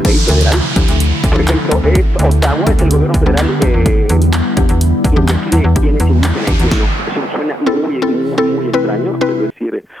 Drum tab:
CC |x---------------|----------------|----------------|----------------|
HH |x-xxx-xxx-x-x-x-|x-xxx-xxx-x-x-x-|x-xxx-xxx-x-x-x-|x-x-x-xx--------|
CP |----x-------x---|----x-------x---|----x-------x---|----x-----------|
SD |----------------|----------------|----------------|--------o-------|
BD |o-----o---o-----|o-----o---o---o-|o-----o---o-----|o-----o-o-------|

CC |----------------|
HH |----------------|
CP |----------------|
SD |----------------|
BD |----------------|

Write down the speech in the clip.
ley federal. Por ejemplo, es Ottawa, es el gobierno federal eh, quien decide quién es indígena y quién no. Eso suena muy, muy, muy extraño. Es decir,